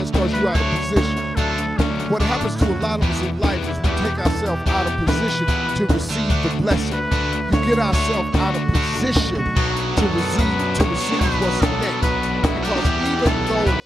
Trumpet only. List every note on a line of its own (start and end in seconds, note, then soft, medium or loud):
0.33 0.55 B4 medium
0.53 0.95 C#5 medium
0.95 1.37 C#5 medium
1.36 1.79 A4 medium
1.78 2.18 C#4 medium
2.19 2.57 D4 medium
2.56 2.62 E4 soft
2.60 2.91 F#4 medium
3.66 3.88 E4 medium
3.87 4.19 G4 medium
4.18 4.47 A4 medium
4.47 4.66 G4 medium
4.68 5.09 G4 medium
5.08 6.10 B4 loud
6.93 7.50 B4 medium
7.53 7.91 C#5 medium
7.94 8.37 C#5 loud
8.36 9.37 F#4 medium
9.38 9.76 F#4 medium
9.99 10.41 A4 medium
10.39 10.81 B4 medium
10.80 11.22 C#5 medium
11.20 11.63 B4 medium
11.61 12.02 A4 medium
12.02 12.46 B4 medium
12.45 12.65 E4 medium
12.64 13.28 G4 medium
13.27 13.66 A4 loud
13.66 13.80 B4 loud